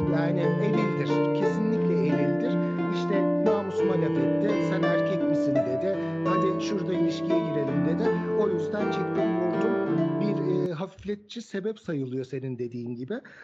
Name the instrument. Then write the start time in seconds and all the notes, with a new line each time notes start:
nylon-string guitar
Already playing: D3 F3 A#4
0.07 D4
0.40 F3 A4
0.74 F4 C5
1.08 D4 A#4
1.42 F2 A4
1.77 F3
2.09 D4 F4
2.45 F3
2.79 F4
3.13 D4
3.46 G2 A4
3.78 E3 A#4
4.16 D4
4.49 E3 C5
4.83 E4 D5
5.20 D4
5.55 G2 E5
5.94 E3
6.26 A3 C#5
6.61 E3
6.94 E4
7.30 A3 E4
7.67 F2 D4
8.05 F3 A3 A4
8.41 G2
8.79 E3 A#3 G4
9.15 A2 E4
9.53 G3 A#3
9.86 D3 F3 A3
9.98 E4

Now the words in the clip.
Yani erildir. Kesinlikle erildir. İşte namusuma laf etti. Sen erkek misin dedi. Hadi şurada ilişkiye girelim dedi. O yüzden çektim vurdum. Bir e, hafifletici sebep sayılıyor senin dediğin gibi.